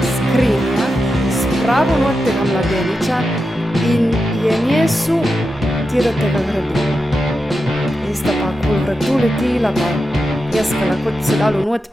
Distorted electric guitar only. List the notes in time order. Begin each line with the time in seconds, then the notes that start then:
0.03 C3 G3 C4
0.21 C3 G3 C4
0.39 C3 G3 C4
0.58 C3 G3 C4
0.75 C3 G3 C4
0.94 C3 G3 C4
1.12 C3 G3 C4
1.31 C3 G3 C4
1.49 C3 G3 C4
1.69 C3 G3 C4
1.88 C3 G3 C4
2.06 C3 G3 C4
2.27 C3 G3 C4
2.45 C3 G3 C4
2.64 A2 E3 A3
3.19 A2 E3 A3
3.74 A2 E3 A3
4.12 A2 E3 A3
4.69 A2 E3 A3
5.23 A2 E3 A3
5.62 D3 A3 D4
6.17 D3 A3 D4
6.74 D3 A3 D4
7.12 D3 A3 D4
7.66 D3 A3 D4
8.24 D3 A3 D4
8.63 D3 A3 D4
9.18 D3 A3 D4
9.76 D3 A3 D4
10.13 D3 A3 D4
10.71 D3 A3 D4
11.27 D3 A3 D4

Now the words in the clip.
skrinja, izpravo not tega mladeniča in je tega tega gradu. Zdaj sta pa kul vratu letila, pa jaskala kot se dalo not